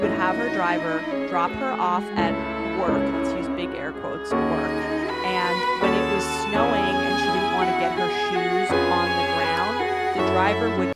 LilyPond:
<<
  \new Staff \with { instrumentName = "Violin" } { \time 3/4 \key cis \minor \tempo 4 = 83 dis''4. cis''8 a'8 gis'8 | a'4 cis''4 r4 | dis''4 b''4 a''4 | gis''4. fis''8 gis''8 fis''8 |
gis''4. fis''8 e''8. cis''16 | }
  \new Staff \with { instrumentName = "Viola" } { \time 3/4 \key cis \minor fis'4 e'8 gis'8 fis'4 | e'2 fis'8 gis'8~ | gis'4 fis'4 gis'8 fis'8 | e'8 cis'8 e'4 gis'4 |
eis'8 cis''8 b'8 gis'8 a'4 | }
  \new Staff \with { instrumentName = "Cello" } { \time 3/4 \key cis \minor dis'4. cis'8 a8 gis8 | a4 cis'4 r4 | dis'4 b'4 a'4 | gis'4. fis'8 gis'8 fis'8 |
gis'4. fis'8 e'8. cis'16 | }
  \new Staff \with { instrumentName = "Grand piano" } { \time 3/4 \key cis \minor <a,, cis' e' a'>2. | <cis, cis' e' a'>4 <cis, cis' e' a'>2 | <dis, cis' fis' a'>2 <dis, cis' fis' a'>4 | <e, cis' gis' cis''>2. |
<eis, cis' gis' b'>2 <fis, cis' fis' a'>4 | }
>>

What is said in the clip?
would have her driver drop her off at work, let's use big air quotes, work. And when it was snowing and she didn't want to get her shoes on the ground, the driver would